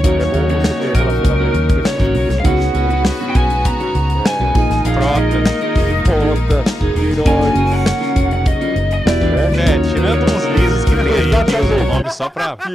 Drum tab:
CC |----------------|--------------x-|----------------|----------------|
HH |xxxx--xxx-xx-xox|xxxx--xxxxxx---x|xxxx-xoxxxxx--ox|xxxx--xxxxxx-xox|
SD |-o--oo------o--o|-o--o-------o--o|-o--o-------o--o|-o--oo------o--o|
BD |o-----o-o--o-o--|o-----o-o-----o-|------o-o--o-o--|o-----o-o----o--|

CC |----------------|
HH |x-xx--xxx-xx-xox|
SD |-o--o-------o---|
BD |o-----o-o--o-o--|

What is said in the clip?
É bom você ter relacionamento com pessoas que têm o nome Studart. Sim. É, Prota. Frota, Queiroz, Mas é. né? É, tirando uns lisos que tem aí que usam o Exatamente. nome só pra